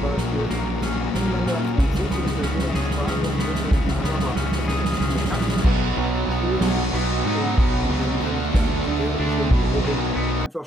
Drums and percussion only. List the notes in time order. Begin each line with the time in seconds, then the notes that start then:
0.17 snare, ride
0.50 snare, ride
0.82 snare, ride
1.14 snare, ride
1.46 snare, ride
1.78 kick, snare
1.94 snare
2.10 snare
2.26 snare
2.42 snare
2.59 snare
2.74 snare
2.91 snare
3.07 snare
3.23 snare
3.39 snare
3.55 snare
3.71 kick, snare
3.88 snare
4.04 snare
4.19 snare
4.36 snare
4.52 snare
4.68 snare
4.85 snare
4.92 snare
5.01 snare
5.09 snare
5.16 snare
5.25 snare
5.33 snare
5.41 snare
5.49 snare
5.57 snare
5.64 kick, crash
5.97 ride
6.29 ride
6.61 snare, ride
6.93 ride
7.26 ride
7.58 kick, ride
7.90 ride
8.22 ride
8.54 kick, snare, ride
8.86 ride
9.19 ride
9.51 kick, ride
9.83 ride
10.15 ride